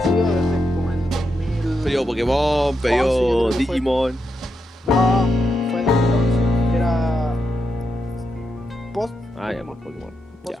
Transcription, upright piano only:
0.00 4.88 A3 soft
0.00 3.48 C5 medium
0.00 3.48 D#5 medium
0.00 3.46 A5 medium
0.05 4.87 C4 soft
0.05 4.89 D#4 soft
0.05 4.89 F4 medium
4.88 5.47 A#2 soft
4.88 5.48 A#3 soft
4.88 5.48 C4 soft
4.88 5.48 C#4 soft
4.88 5.49 G#4 medium
4.88 5.45 A#5 medium
5.86 9.95 A#2 medium
5.86 9.96 A#3 soft
5.86 9.96 C4 medium
5.86 9.97 C#4 medium
5.86 9.98 G#4 medium
5.86 9.93 A#5 medium

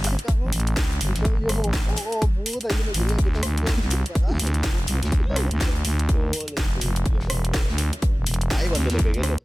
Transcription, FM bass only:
0.00 0.16 G1 loud
0.43 0.51 A1 loud
0.52 0.75 A1 loud
0.77 0.99 C#2 loud
1.01 1.13 G1 loud
1.16 1.37 A1 loud
1.40 1.62 G1 medium
1.64 1.96 A1 loud
2.94 3.17 A1 loud
3.19 3.41 D2 loud
3.43 3.79 D2 medium
3.82 4.04 C2 loud
4.30 4.38 D2 loud
4.39 4.62 D2 medium
4.64 4.86 F1 loud
4.88 5.00 C2 loud
5.03 5.24 D2 loud
5.27 5.49 C2 medium
5.51 5.83 D2 loud
5.85 6.32 D2 loud
6.57 6.80 F1 loud
6.82 7.04 F1 loud
7.06 7.28 E1 loud
7.30 7.66 E1 medium
7.69 7.91 D2 loud
8.17 8.25 E1 medium
8.27 8.49 E1 loud
8.51 8.74 G1 loud
8.75 8.87 D2 loud
8.90 9.12 E2 loud
9.14 9.36 D2 medium

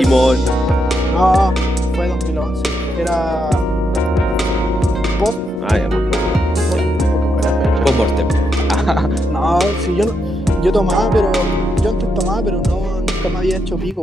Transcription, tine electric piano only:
0.02 0.42 F#3 medium
0.02 0.43 B3 medium
0.02 0.43 C#4 medium
0.02 0.44 D#4 medium
0.06 0.44 A#4 loud
0.45 0.66 F#3 medium
0.45 0.67 B3 medium
0.45 0.67 C#4 medium
0.45 0.67 D#4 medium
0.49 0.68 F#4 loud
0.67 2.25 F#3 medium
0.67 2.25 B3 medium
0.67 2.26 C#4 medium
0.67 2.26 D#4 medium
0.71 2.27 A#4 loud
2.87 3.08 G#4 medium
2.87 3.07 C#5 medium
3.09 3.29 B4 medium
3.09 3.29 F5 medium
3.30 3.53 A#4 medium
3.30 3.71 D#5 medium
3.50 3.90 F#3 medium
3.50 3.90 C4 medium
3.50 3.91 D#4 medium
3.50 3.91 F4 medium
3.54 3.92 A#4 medium
3.94 4.14 F#3 medium
3.94 4.15 C4 medium
3.94 4.15 D#4 medium
3.94 4.16 F4 medium
3.94 4.16 A#4 loud
4.16 5.73 F#3 medium
4.16 4.23 A#3 medium
4.16 5.74 D#4 medium
4.16 5.74 F4 medium
4.20 5.77 C4 medium
4.20 5.75 A#4 medium
6.11 6.90 F#3 medium
6.11 6.91 C4 medium
6.11 6.91 D#4 medium
6.11 6.92 F4 medium
6.11 6.92 A#4 loud
6.98 7.38 G#3 medium
6.98 7.39 C#4 medium
6.98 7.39 D#4 medium
6.98 7.39 F4 medium
7.02 7.40 C5 medium
7.42 7.62 G#3 medium
7.42 7.62 C#4 medium
7.42 7.63 D#4 medium
7.42 7.63 F4 medium
7.46 7.64 C5 loud
7.64 9.21 G#3 medium
7.64 9.21 C#4 medium
7.64 9.22 D#4 medium
7.64 9.23 F4 medium
7.68 7.73 A4 medium
7.74 9.26 A#4 loud
10.46 10.86 F#3 medium
10.46 10.86 C#4 medium
10.46 10.87 D#4 medium
10.46 10.87 F4 medium
10.50 10.88 A#4 medium
10.89 11.10 F#3 medium
10.89 11.10 C#4 medium
10.89 11.11 D#4 medium
10.89 11.11 F4 medium
10.94 11.12 G#4 loud
11.11 12.68 F#3 medium
11.11 12.69 C#4 medium
11.11 12.69 D#4 medium
11.11 12.70 F4 medium
11.15 12.70 C#5 loud

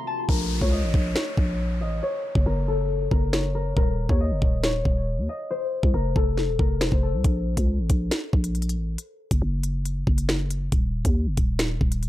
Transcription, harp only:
0.00 0.13 A#5 medium
0.00 0.67 C6 medium
0.07 0.35 A5 medium
0.29 2.41 A#4 loud
0.61 1.15 C#5 medium
0.72 1.81 D#5 medium
1.16 2.02 C#5 medium
1.81 3.59 D#5 medium
2.03 3.33 C#5 loud
2.46 2.74 A#4 medium
2.68 3.18 A4 medium
3.12 3.55 A#4 medium
3.33 4.09 C#5 medium
3.55 3.76 A#4 medium
3.77 5.89 A#4 loud
4.09 4.63 C#5 medium
4.20 5.29 D#5 medium
4.64 5.57 C#5 medium
5.29 7.07 D#5 medium
5.51 6.81 C5 loud
5.94 6.22 A#4 medium
6.16 6.65 A4 medium
6.59 7.09 A#4 medium
6.81 8.79 C5 medium
7.03 9.22 A4 medium

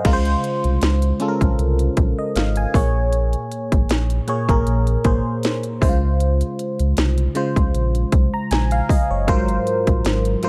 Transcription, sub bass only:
0.05 0.35 C#2 loud
0.64 0.78 C2 loud
0.82 1.12 C#2 loud
1.41 1.55 A#1 loud
1.58 1.89 C2 loud
1.97 2.14 A#1 medium
2.35 2.66 G#1 loud
2.74 3.35 A#1 loud
3.72 3.86 G#1 loud
3.89 4.20 A#1 medium
4.49 4.63 G#1 medium
4.66 4.97 A#1 loud
5.05 5.21 G#1 medium
5.82 6.43 C#2 loud
6.79 6.93 C#2 loud
6.97 7.28 C2 medium
7.56 7.70 C#2 loud
7.74 8.05 A#1 loud
8.13 8.29 C2 medium
8.51 8.81 A#1 loud
9.10 9.29 F#1 medium
9.28 9.58 G#1 loud
9.87 10.01 A#1 medium
10.05 10.35 G#1 loud

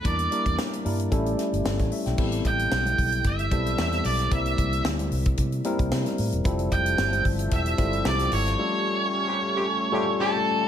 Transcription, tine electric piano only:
0.04 0.23 G3 medium
0.04 0.23 A#3 medium
0.04 0.23 D4 medium
0.04 0.23 E4 medium
0.04 0.24 A#4 medium
0.31 0.68 G3 medium
0.31 0.68 A#3 medium
0.31 0.68 D4 medium
0.31 0.68 E4 medium
0.31 0.68 A#4 medium
0.85 1.10 G3 medium
0.85 1.12 A#3 medium
0.85 1.12 D4 medium
0.85 1.11 E4 medium
0.85 1.12 A#4 medium
1.11 1.97 G3 loud
1.11 1.97 A3 medium
1.11 1.98 C#4 medium
1.11 1.98 E4 medium
1.11 1.64 A4 loud
1.65 1.79 A4 medium
1.80 1.91 C#5 medium
1.92 2.06 E5 medium
2.06 2.32 G5 medium
2.18 2.90 G3 medium
2.18 2.90 B3 medium
2.18 2.90 C4 medium
2.18 2.91 E4 medium
2.18 2.91 A4 medium
3.51 4.05 G3 medium
3.51 4.05 B3 medium
3.51 4.05 C4 medium
3.51 4.05 E4 medium
3.51 4.06 A4 medium
4.32 5.04 G3 medium
4.32 5.04 A#3 medium
4.32 5.04 C4 medium
4.32 5.04 E4 medium
4.32 5.04 A#4 medium
5.64 6.18 G3 medium
5.64 6.18 A#3 medium
5.64 6.19 C4 medium
5.64 6.19 E4 medium
5.64 6.19 A#4 loud
6.45 7.17 G3 medium
6.45 7.17 C4 medium
6.45 7.17 E4 medium
6.45 7.17 F4 medium
6.45 7.18 A4 medium
7.78 8.32 G3 medium
7.78 8.32 C4 medium
7.78 8.32 E4 medium
7.78 8.32 F4 medium
7.78 8.32 A4 medium
8.58 9.31 G3 medium
8.58 9.31 A3 medium
8.58 9.31 C#4 medium
8.58 9.31 F4 medium
8.58 9.31 A4 medium
9.91 10.45 G3 medium
9.91 10.45 A3 medium
9.91 10.46 C#4 medium
9.91 10.46 F4 medium
9.91 10.46 A4 medium

